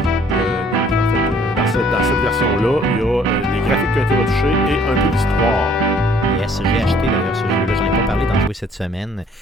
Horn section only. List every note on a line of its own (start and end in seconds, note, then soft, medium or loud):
0.05 0.86 G3 medium
0.05 0.30 B3 medium
0.05 0.17 E4 loud
0.31 0.89 B3 medium
0.31 0.70 F#4 loud
0.73 0.89 E4 medium
0.90 1.70 G3 medium
0.90 1.70 B3 medium
0.90 1.29 E4 loud
1.31 1.56 G4 loud
1.55 1.72 A4 loud
1.74 2.97 D4 medium
1.74 2.97 F#4 medium
1.74 3.01 B4 loud
3.42 4.09 B3 medium
3.42 3.67 D4 medium
3.42 3.66 G4 loud
3.67 4.09 D4 medium
3.67 4.10 A4 loud
4.10 4.70 B3 medium
4.10 4.70 D4 medium
4.10 4.66 G4 medium
4.70 5.52 B3 medium
4.70 5.12 D4 medium
4.70 5.10 G4 loud
5.13 6.61 D4 medium
5.13 6.62 G4 medium
5.13 6.65 B4 loud
6.82 7.63 G3 medium
6.82 7.07 B3 medium
6.82 7.06 E4 loud
7.08 7.66 B3 medium
7.08 7.50 F#4 loud
7.50 7.66 E4 medium
7.67 8.47 G3 medium
7.67 8.47 B3 medium
7.67 8.07 E4 loud
8.09 8.35 G4 loud
8.34 8.47 A4 medium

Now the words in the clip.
Euh, donc, en fait, euh, dans cette, dans cette version-là, il y a euh, les graphiques qui ont été retouchés et un peu l'histoire. Yes, j'ai acheté d'ailleurs ce jeu-là. J'en ai pas parlé d'en jouer cette semaine